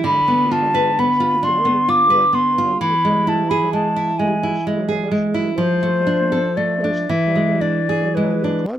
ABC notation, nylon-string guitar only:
X:1
M:6/8
L:1/16
Q:3/8=43
K:Ephr
V:1 name="Nylon-string guitar"
D, B, F B B, F D B, F B B, F | E, ^G, E ^G G, E G, E G, G G, E | F, A, D A A, D E, ^G, D ^G G, D |]